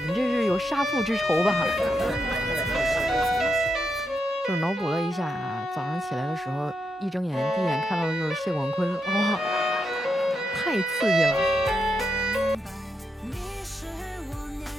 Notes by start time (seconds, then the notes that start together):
0.08 C#5
0.77 D5
1.11 D#5
1.78 C#5
2.10 B4
2.75 E5
3.08 B4 F#5
3.41 E5
3.75 D5
4.09 C#5
4.45 B4
4.80 G#4
5.16 F#4
7.33 A3 C#5
7.68 A4
8.02 B4
8.31 D5
8.38 C#5
9.05 D5
9.37 F#4 D#5
9.87 B4
10.04 C#5
10.36 B4
11.01 E5
11.33 G4 C#5
11.67 A4
12.00 B4
12.35 C#5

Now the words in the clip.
你这是有杀父之仇吧？就是脑补了一下啊，早上起来的时候一睁眼，第一眼看到的就是谢广坤，哇，太刺激了。